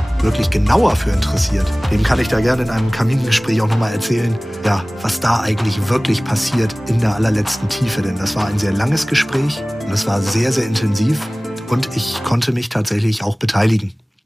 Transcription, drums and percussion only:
0.08 closed hi-hat, shaker
0.19 open hi-hat, ride, high woodblock
0.31 closed hi-hat, shaker
0.43 kick, closed hi-hat, ride, shaker
0.55 closed hi-hat, shaker
0.66 open hi-hat, ride, high woodblock
0.78 closed hi-hat, shaker
0.90 kick, clap, closed hi-hat, ride, shaker
1.01 closed hi-hat, shaker
1.13 open hi-hat, ride
1.25 closed hi-hat, shaker
1.37 kick, closed hi-hat, ride, shaker
1.48 clap, open hi-hat, shaker
1.60 open hi-hat, ride
1.72 closed hi-hat, shaker
1.84 kick, snare, clap, closed hi-hat, ride, shaker
1.95 snare, closed hi-hat, shaker
2.07 open hi-hat, ride, high woodblock
2.15 snare, closed hi-hat
2.19 shaker
2.30 closed hi-hat, shaker
2.42 closed hi-hat, shaker
2.54 closed hi-hat
2.66 closed hi-hat, shaker
2.77 clap, closed hi-hat, shaker
2.89 closed hi-hat, shaker
3.01 closed hi-hat
3.12 closed hi-hat, shaker
3.24 closed hi-hat, shaker
3.36 closed hi-hat, shaker
3.48 closed hi-hat
3.59 closed hi-hat, shaker
3.71 clap, closed hi-hat, shaker
3.83 closed hi-hat, shaker
3.94 closed hi-hat
4.06 closed hi-hat, shaker
4.18 closed hi-hat, shaker
4.30 closed hi-hat, shaker
4.41 closed hi-hat
4.53 closed hi-hat, shaker
4.65 clap, closed hi-hat, shaker
4.77 closed hi-hat, shaker
4.88 closed hi-hat
5.00 closed hi-hat, shaker
5.12 closed hi-hat, shaker
5.23 clap, closed hi-hat, shaker
5.35 closed hi-hat
5.47 closed hi-hat, shaker
5.59 clap, closed hi-hat, shaker
5.70 closed hi-hat, shaker
5.82 closed hi-hat
5.94 closed hi-hat, shaker
6.05 closed hi-hat, shaker
6.17 closed hi-hat, shaker
6.29 closed hi-hat
6.41 closed hi-hat, shaker
6.52 clap, closed hi-hat, shaker
6.64 closed hi-hat, shaker
6.76 closed hi-hat
6.87 closed hi-hat, shaker
6.99 closed hi-hat, shaker
7.11 closed hi-hat, shaker
7.23 closed hi-hat
7.34 closed hi-hat, shaker
7.46 clap, closed hi-hat, shaker
7.58 closed hi-hat, shaker
7.69 closed hi-hat
7.81 closed hi-hat, shaker
7.93 closed hi-hat, shaker
8.05 closed hi-hat, shaker
8.16 closed hi-hat
8.28 closed hi-hat, shaker
8.40 clap, closed hi-hat, shaker
8.52 closed hi-hat, shaker
8.63 closed hi-hat
8.75 closed hi-hat, shaker
8.87 closed hi-hat, shaker
8.98 clap, closed hi-hat, shaker
9.10 closed hi-hat
9.22 closed hi-hat, shaker
9.34 clap, closed hi-hat, shaker
9.45 closed hi-hat, shaker
9.57 closed hi-hat
9.69 closed hi-hat, shaker
9.80 closed hi-hat, shaker
9.92 closed hi-hat, shaker
10.04 closed hi-hat
10.16 closed hi-hat, shaker
10.27 clap, closed hi-hat, shaker
10.39 closed hi-hat, shaker
10.51 closed hi-hat
10.62 closed hi-hat, shaker
10.74 closed hi-hat, shaker
10.86 closed hi-hat, shaker
10.98 closed hi-hat
11.09 closed hi-hat, shaker
11.21 clap, closed hi-hat, shaker
11.33 closed hi-hat, shaker
11.44 closed hi-hat
11.56 closed hi-hat, shaker
11.68 closed hi-hat, shaker
11.80 closed hi-hat, shaker
11.91 closed hi-hat
12.03 closed hi-hat, shaker
12.15 clap, closed hi-hat, shaker
12.27 closed hi-hat, shaker

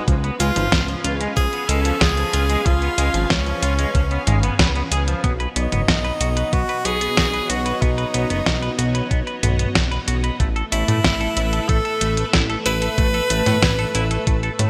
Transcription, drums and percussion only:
0.08 kick, closed hi-hat
0.24 closed hi-hat
0.40 closed hi-hat
0.56 closed hi-hat, mid tom
0.72 kick, snare, closed hi-hat
0.88 closed hi-hat
1.04 closed hi-hat
1.21 closed hi-hat
1.37 kick, closed hi-hat
1.53 closed hi-hat
1.69 closed hi-hat
1.85 closed hi-hat
2.01 kick, snare, closed hi-hat
2.17 closed hi-hat
2.33 closed hi-hat
2.50 closed hi-hat
2.66 kick, closed hi-hat
2.82 closed hi-hat
2.98 closed hi-hat
3.14 closed hi-hat
3.30 kick, snare, closed hi-hat
3.46 closed hi-hat
3.62 closed hi-hat
3.79 closed hi-hat
3.95 kick, closed hi-hat
4.11 closed hi-hat
4.27 closed hi-hat, mid tom
4.43 closed hi-hat
4.59 kick, snare, closed hi-hat
4.75 closed hi-hat
4.92 closed hi-hat
5.08 closed hi-hat
5.24 kick, closed hi-hat
5.40 closed hi-hat
5.56 closed hi-hat
5.72 closed hi-hat, mid tom
5.88 kick, snare, closed hi-hat
6.05 closed hi-hat
6.21 closed hi-hat
6.37 closed hi-hat
6.53 kick, closed hi-hat
6.69 closed hi-hat
6.85 closed hi-hat
7.01 closed hi-hat
7.17 kick, snare, closed hi-hat
7.34 closed hi-hat
7.50 closed hi-hat
7.66 closed hi-hat
7.82 kick, closed hi-hat
7.98 closed hi-hat
8.14 closed hi-hat
8.30 closed hi-hat
8.46 kick, snare, closed hi-hat
8.63 closed hi-hat
8.79 closed hi-hat
8.95 closed hi-hat
9.11 kick, closed hi-hat
9.27 closed hi-hat
9.43 closed hi-hat, mid tom
9.59 closed hi-hat
9.75 kick, snare, closed hi-hat
9.92 closed hi-hat
10.08 closed hi-hat
10.24 closed hi-hat
10.40 kick, closed hi-hat
10.56 closed hi-hat
10.72 closed hi-hat
10.88 closed hi-hat, mid tom
11.04 kick, snare, closed hi-hat
11.21 closed hi-hat
11.37 closed hi-hat
11.53 closed hi-hat
11.69 kick, closed hi-hat
11.85 closed hi-hat
12.01 closed hi-hat
12.17 closed hi-hat
12.33 kick, snare, closed hi-hat
12.50 closed hi-hat
12.66 closed hi-hat
12.82 closed hi-hat
12.98 kick, closed hi-hat
13.14 closed hi-hat
13.30 closed hi-hat
13.46 snare, closed hi-hat, mid tom
13.62 kick, snare, closed hi-hat
13.79 closed hi-hat
13.95 closed hi-hat
14.11 closed hi-hat
14.27 kick, closed hi-hat
14.43 closed hi-hat
14.59 closed hi-hat, mid tom

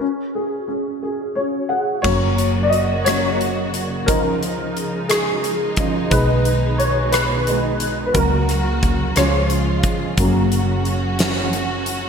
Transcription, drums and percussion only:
2.04 kick, crash
2.38 closed hi-hat
2.73 closed hi-hat
3.06 cross-stick, closed hi-hat
3.41 closed hi-hat
3.74 closed hi-hat
4.08 kick, closed hi-hat
4.43 closed hi-hat
4.77 closed hi-hat
5.10 cross-stick, closed hi-hat
5.44 closed hi-hat
5.77 kick, closed hi-hat
6.11 kick, closed hi-hat
6.45 closed hi-hat
6.80 closed hi-hat
7.13 cross-stick, closed hi-hat
7.47 closed hi-hat
7.80 closed hi-hat
8.14 kick, closed hi-hat
8.49 cross-stick, closed hi-hat
8.83 kick, closed hi-hat
9.16 cross-stick, closed hi-hat
9.50 closed hi-hat
9.83 kick, closed hi-hat
10.17 kick, closed hi-hat
10.52 closed hi-hat
10.85 closed hi-hat
11.19 snare, closed hi-hat
11.53 closed hi-hat
11.86 closed hi-hat

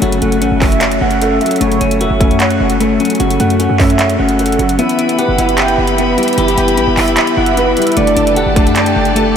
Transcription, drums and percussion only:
0.02 closed hi-hat
0.12 closed hi-hat
0.22 closed hi-hat
0.32 closed hi-hat
0.42 closed hi-hat
0.62 kick, clap, open hi-hat
0.72 closed hi-hat
0.81 clap, closed hi-hat
0.92 closed hi-hat
1.11 closed hi-hat
1.22 closed hi-hat
1.41 closed hi-hat
1.46 closed hi-hat
1.51 closed hi-hat
1.56 closed hi-hat
1.61 closed hi-hat
1.72 closed hi-hat
1.81 closed hi-hat
1.91 closed hi-hat
2.01 closed hi-hat
2.21 kick, closed hi-hat
2.31 closed hi-hat
2.40 clap, closed hi-hat
2.50 closed hi-hat
2.70 closed hi-hat
2.81 closed hi-hat
3.00 closed hi-hat
3.05 closed hi-hat
3.10 closed hi-hat
3.15 closed hi-hat
3.20 closed hi-hat
3.31 closed hi-hat
3.40 closed hi-hat
3.50 closed hi-hat
3.60 closed hi-hat
3.80 kick, clap, open hi-hat
3.90 closed hi-hat
3.99 clap, closed hi-hat
4.10 closed hi-hat
4.29 closed hi-hat
4.39 closed hi-hat
4.46 closed hi-hat
4.52 closed hi-hat
4.59 closed hi-hat
4.69 closed hi-hat
4.79 closed hi-hat
4.89 closed hi-hat
4.99 closed hi-hat
5.09 closed hi-hat
5.19 closed hi-hat
5.38 closed hi-hat
5.49 closed hi-hat
5.58 clap, closed hi-hat
5.68 closed hi-hat
5.87 closed hi-hat
5.98 closed hi-hat
6.18 closed hi-hat
6.23 closed hi-hat
6.28 closed hi-hat
6.33 closed hi-hat
6.38 closed hi-hat
6.48 closed hi-hat
6.58 closed hi-hat
6.68 closed hi-hat
6.77 closed hi-hat
6.97 clap, open hi-hat
7.08 closed hi-hat
7.17 clap, closed hi-hat
7.27 closed hi-hat
7.46 closed hi-hat
7.57 closed hi-hat
7.77 closed hi-hat
7.82 closed hi-hat
7.87 closed hi-hat
7.92 closed hi-hat
7.97 closed hi-hat
8.07 closed hi-hat
8.17 closed hi-hat
8.27 closed hi-hat
8.36 closed hi-hat
8.56 kick, closed hi-hat
8.67 closed hi-hat
8.76 clap, closed hi-hat
8.86 closed hi-hat
9.05 closed hi-hat
9.16 closed hi-hat

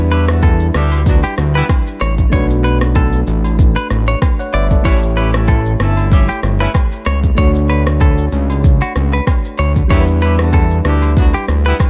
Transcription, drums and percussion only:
0.11 high agogo, shaker
0.28 cross-stick, shaker
0.42 kick, high agogo, low woodblock, shaker
0.60 shaker
0.74 cross-stick, shaker
0.92 high agogo, shaker
1.06 kick, shaker
1.23 high agogo, shaker
1.37 cross-stick, shaker
1.55 shaker
1.69 kick, cross-stick, high agogo, low woodblock, shaker
1.87 shaker
2.00 cross-stick, high agogo, shaker
2.18 kick, shaker
2.32 kick, high agogo, shaker
2.50 shaker
2.64 high agogo, shaker
2.81 cross-stick, shaker
2.95 kick, high agogo, low woodblock, shaker
3.13 shaker
3.27 shaker
3.44 high agogo, shaker
3.59 kick, shaker
3.76 high agogo, shaker
3.90 cross-stick, shaker
4.07 shaker
4.22 kick, cross-stick, high agogo, low woodblock, shaker
4.39 shaker
4.53 high agogo, shaker
4.71 kick, shaker
4.85 kick, high agogo, shaker
5.02 shaker
5.17 high agogo, shaker
5.34 cross-stick, shaker
5.48 kick, high agogo, low woodblock, shaker
5.65 shaker
5.80 cross-stick, shaker
5.97 high agogo, shaker
6.12 kick, shaker
6.28 high agogo, shaker
6.43 cross-stick, shaker
6.60 shaker
6.74 kick, cross-stick, high agogo, low woodblock, shaker
6.92 shaker
7.05 cross-stick, high agogo, shaker
7.24 kick, shaker
7.37 kick, high agogo, shaker
7.55 shaker
7.69 high agogo, shaker
7.86 cross-stick, shaker
8.00 kick, high agogo, low woodblock, shaker
8.18 shaker
8.32 shaker
8.50 high agogo, shaker
8.64 kick, shaker
8.81 high agogo, shaker
8.95 cross-stick, shaker
9.13 shaker
9.27 kick, cross-stick, high agogo, low woodblock, shaker
9.45 shaker
9.58 high agogo, shaker
9.76 kick, shaker
9.90 kick, high agogo, shaker
10.07 shaker
10.22 high agogo, shaker
10.38 cross-stick, shaker
10.53 kick, high agogo, low woodblock, shaker
10.70 shaker
10.85 cross-stick, shaker
11.02 high agogo, shaker
11.17 kick, shaker
11.33 high agogo, shaker
11.48 cross-stick, shaker
11.66 shaker
11.79 kick, cross-stick, high agogo, low woodblock, shaker

